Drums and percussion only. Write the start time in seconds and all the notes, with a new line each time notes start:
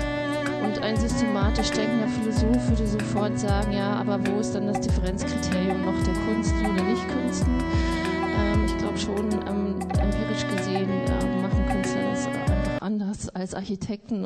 0.01 closed hi-hat, cabasa
0.32 cabasa
0.46 finger snap, closed hi-hat, cabasa
0.64 cabasa, low woodblock
0.96 kick, closed hi-hat, cabasa
1.09 closed hi-hat, cabasa
1.27 cabasa
1.42 kick
1.59 cabasa, low woodblock
1.72 finger snap, closed hi-hat, cabasa
1.91 cabasa
2.22 cabasa
2.36 kick, closed hi-hat, cabasa
2.54 finger snap, closed hi-hat, cabasa
2.68 kick
2.86 cabasa
2.99 finger snap, closed hi-hat, cabasa
3.17 cabasa, low woodblock
3.48 kick, closed hi-hat, cabasa
3.62 closed hi-hat, cabasa
3.80 cabasa
4.25 finger snap, closed hi-hat, cabasa
4.43 cabasa
4.75 cabasa, low woodblock
4.89 kick, closed hi-hat, cabasa
5.07 closed hi-hat, cabasa
5.38 cabasa
5.52 finger snap, closed hi-hat, cabasa
5.70 cabasa, low woodblock
6.01 kick, closed hi-hat, cabasa
6.15 closed hi-hat, cabasa
6.33 cabasa
6.47 kick
6.64 cabasa, low woodblock
6.78 finger snap, closed hi-hat, cabasa
6.96 cabasa
7.28 cabasa
7.42 kick, closed hi-hat, cabasa
7.60 finger snap, closed hi-hat, cabasa
7.73 kick
7.91 cabasa
8.05 finger snap, closed hi-hat, cabasa
8.23 cabasa, low woodblock
8.36 kick
8.54 kick, closed hi-hat
8.68 closed hi-hat, cabasa
8.86 cabasa
9.17 finger snap, cabasa
9.31 closed hi-hat, cabasa
9.49 cabasa
9.81 cabasa, low woodblock
9.90 low woodblock
9.94 kick, closed hi-hat, cabasa
10.01 low woodblock
10.12 closed hi-hat, cabasa
10.51 cabasa
10.58 finger snap, closed hi-hat, cabasa
10.75 cabasa, low woodblock
11.07 kick, closed hi-hat, cabasa
11.21 closed hi-hat, cabasa
11.39 cabasa
11.52 kick
11.70 cabasa, low woodblock
11.84 finger snap, closed hi-hat, cabasa
12.02 cabasa
12.33 cabasa
12.47 kick, closed hi-hat, cabasa
12.65 finger snap, closed hi-hat, cabasa